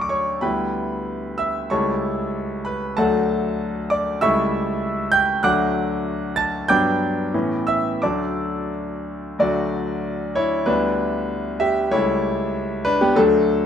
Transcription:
Already playing: D2 F#3 A3 D4 D5 A5 C#6 E6
0.00 D6
0.09 C#5 C#6
0.41 D2 G3 B3 E4 B4 G5 B5
1.38 E5 E6
1.70 C#2 G3 A3 E4 C#5 A5 C#6
2.65 B4 B5
2.97 D2 F#3 A3 D4 A4 F#5 A5
3.90 D5 D6
4.21 C#2 G3 A3 E4 E5 C#6 E6
5.12 G5 G6
5.43 D2 F#3 A3 D4 F#5 D6 F#6
6.36 A5 A6
6.68 G2 F#3 B3 D4 G5 D6 G6
7.34 A2 E3 B3 C#4
7.67 E5 E6
8.02 D2 F#3 A3 D4 D5 A5 D6
9.39 D2 F#3 A3 D4 F#4 D5
10.35 E4 C#5
10.66 D2 G3 B3 D4 E4 B4
11.60 G4 E5
11.91 C#2 G3 A3 E4 C#5
12.85 D4 B4
13.01 B3 G4
13.15 D2 F#3 A3 D4 A4

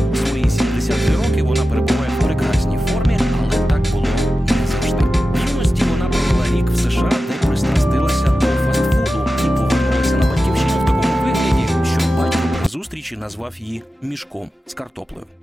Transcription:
Already playing: A1 G3 A3 C4 G4
0.13 snare
0.25 closed hi-hat
0.44 kick
0.58 snare, closed hi-hat
0.89 G3 A3 C4 G4, open hi-hat
1.08 kick
1.24 D2, closed hi-hat
1.55 closed hi-hat
1.73 G3 A3 C4 G4
1.88 C2, snare, closed hi-hat
2.08 snare
2.19 F3 G#3 C4, kick, closed hi-hat
2.23 D#4
2.41 snare
2.53 F1, kick, closed hi-hat
2.87 closed hi-hat
3.05 kick
3.18 snare, closed hi-hat
3.50 F3 G#3 C4 D#4, closed hi-hat
3.70 kick
3.84 closed hi-hat
4.04 snare
4.16 F3 G#3 C4 D#4, closed hi-hat
4.48 snare, closed hi-hat
4.69 snare
4.81 F1 F3 G#3 C4 D#4, closed hi-hat
4.98 F3 G#3 C4, kick
5.02 F4
5.14 F1, kick, closed hi-hat
5.34 snare
5.47 closed hi-hat
5.65 kick
5.79 snare, closed hi-hat
6.11 F3 G#3 C4 F4, open hi-hat
6.31 kick
6.45 A#1, closed hi-hat
6.78 closed hi-hat
6.95 F3 G#3 C4 F4
7.11 snare, closed hi-hat
7.30 snare
7.41 C2 E3 G3 C4 D4, kick, closed hi-hat
7.63 snare
7.75 C2 C4 C5 D5, kick, closed hi-hat, shaker
8.08 closed hi-hat, shaker
8.26 kick, shaker
8.40 C5, snare, closed hi-hat, shaker
8.73 E3 G3 C4 D4, closed hi-hat, shaker
8.91 kick, shaker
9.06 D5, closed hi-hat, shaker
9.26 snare
9.38 E3 G3 C4 D4, closed hi-hat, shaker
9.56 shaker
9.70 C5, snare, closed hi-hat, shaker
9.91 snare
10.03 C2 E3 G3 C4 D4, closed hi-hat, shaker
10.20 E3 G3 C4, kick, triangle, shaker
10.25 E4
10.36 C2 A4, kick, closed hi-hat, shaker
10.57 snare
10.68 closed hi-hat, shaker
10.87 kick, shaker
11.02 snare, closed hi-hat, shaker
11.33 E3 G3 C4, open hi-hat, shaker
11.37 E4
11.52 kick, shaker
11.67 E2 G4, closed hi-hat, shaker
11.99 G4, closed hi-hat, triangle, shaker
12.17 E3 G3 C4 E4, shaker
12.32 E2, snare, closed hi-hat, shaker
12.52 snare
12.62 F3

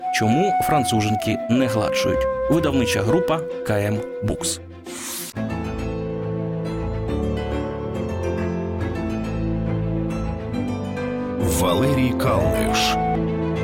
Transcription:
0.01 F#5
1.08 F#5
1.19 E5
1.56 C5
2.71 B4
3.08 B4
11.43 B4
11.62 C5
12.28 E5
12.68 F#5

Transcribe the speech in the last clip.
Чому француженки не гладшують? Видавнича група КМ Букс. Валерій Калниш.